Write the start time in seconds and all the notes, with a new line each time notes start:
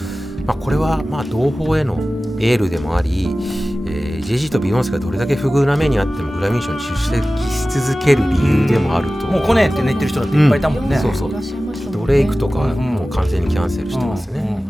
Already playing: G3 A#3 D4 G4
0.38 F1
0.69 G1 A3 B3 D4 F#4
1.53 muted upright bass stroke
1.65 A1
1.97 A3 B3 D4 A4
2.94 C2
3.24 G3 A#3 D4 F4
4.52 G3 A#3 D4 F4
5.17 D5
5.49 F5
5.80 G1 A3 B3 D4 F#4
6.95 A1
7.07 A3 B3 D4 E4
7.42 F#4
8.04 C2
8.35 D#2 G3 A#3 D4 F4
8.69 A4
8.89 G4
9.50 F2
9.62 G3 A#3 D4 G4
10.59 F1
10.90 G1 A3 B3 D4 F#4
12.06 A1
12.17 A3 B3 D4 G4
13.01 D4 B4
13.14 C2 A4
13.33 B3 G4
13.45 D#2 G3 A#3 D4 F4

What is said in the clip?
まあ、これはまあ同胞へのエールでもあり、えー、JG とビヨンセがどれだけ不遇な目にあってもグラミー賞に出席し続ける理由でもあるともう来ねえってね言ってる人だっていっぱいいたもんね、そうそう。いらっしゃいましたもんね。ドレイクとかうんうんもう完全にキャンセルしてますね、うん。